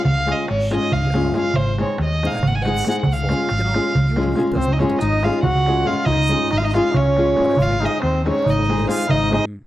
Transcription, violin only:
0.06 F5
0.32 D#5
0.51 C#5
0.75 D#5
0.93 F5
1.39 F5
1.56 C5
1.82 C#5
2.05 D#5
2.27 F5
2.47 F#5
2.55 G#5
2.62 F#5
2.90 F#5
3.02 F#5
3.12 F5
4.56 C5
4.73 D#5
4.80 C#5
5.00 D#5
5.24 F5
5.44 F#5
5.87 F5
6.05 D#5
6.53 D#5
6.57 F5
6.65 D#5
6.77 F5
6.97 C#5
7.62 F5
7.85 D#5
8.03 C5
8.28 C#5
8.50 D#5
8.91 F5
9.10 D#5
9.35 D#5

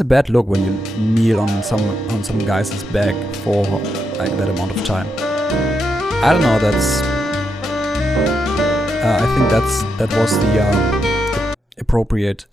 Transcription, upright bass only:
5.49 C2
5.99 muted upright bass stroke
6.10 G1
6.71 C2
7.21 muted upright bass stroke
7.32 G1
7.94 C2
8.25 C#2
8.56 G1
9.18 C2
9.80 G2
10.40 C2
11.02 G1

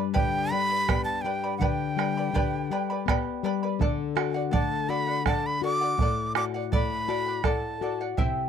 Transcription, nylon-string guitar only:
Already playing: G2 G3
0.15 D3
0.52 G3
0.89 B3
1.25 G3
1.59 D3
1.96 G3
2.33 D3
2.70 G3
3.06 B3
3.43 G3
3.79 D3
4.16 F#4
4.52 A3
4.89 F#4
5.26 A4
5.62 F#4
5.98 A2
6.36 F#4
6.72 A3
7.09 F#4
7.44 A4
7.81 F#4
8.18 C3

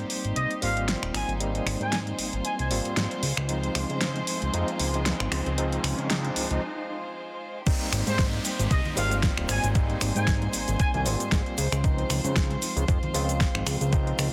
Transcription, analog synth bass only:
0.24 G#1
0.36 C2
0.62 G#1
1.03 D#1
1.14 G#1
1.28 G#1
1.66 G#1
1.80 G#2
2.18 G#1
2.33 G#1
2.59 C2
2.70 G#1
2.85 G#2
2.97 G#2
3.23 C#2
3.37 C#2
3.75 C#2
3.90 C#3
4.42 C#2
4.54 F2
4.79 C#2
5.20 G#1
5.32 C#2
5.46 C#2
5.83 C#2
5.98 C#3
6.36 C#2
6.51 C#2
7.93 G#1
8.07 G#2
8.59 G#1
8.71 C2
8.97 G#1
9.38 D#1
9.49 G#1
9.64 G#1
10.02 G#1
10.16 G#2
10.54 G#1
10.68 G#1
10.94 C2
11.06 G#1
11.20 G#2
11.32 G#2
11.58 C#2
11.72 C#2
12.10 C#2
12.24 C#3
12.76 C#2
12.88 F2
13.14 C#2
13.55 G#1
13.66 C#2
13.81 C#2
14.19 C#2

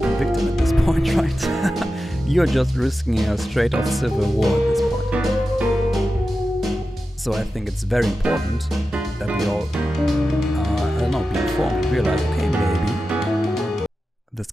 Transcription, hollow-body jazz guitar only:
0.03 F3 A#3 C#4
1.43 F3 A#3 D#4 G#4
3.73 F3 B3 D#4
5.12 E3 B3 D4
5.61 G3 A#3 F4 A4
8.25 D3 G#3 C4 F4
8.93 G#3 D4 F4
9.28 G#3 D4 F4
9.74 D#3 G3 A#3
11.35 F#3 A3 D#4
12.05 F#3 A3 D#4
12.54 E3 B3 C#4 G#4
13.10 E3 B3 C#4 G#4

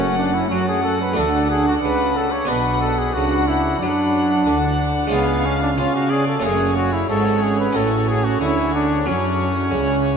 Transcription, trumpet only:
Already playing: C#4
0.17 D4
0.34 E4
0.50 F#4
0.68 G#4
0.83 A4
1.02 B4
1.18 A4
1.50 G#4
1.67 F#4
1.83 B4
2.17 A4
2.32 C#5
2.48 B4
2.81 A4
2.98 G#4
3.14 F#4
3.48 E4
3.80 D4
5.13 B3
5.46 C#4
5.62 D4
5.78 F4
5.95 F#4
6.10 G#4
6.27 A4
6.44 G#4
6.77 F#4
6.93 E4
7.09 A4
7.42 G#4
7.60 B4
7.76 A4
8.09 G#4
8.24 F#4
8.41 E4
8.74 D4
9.07 C#4

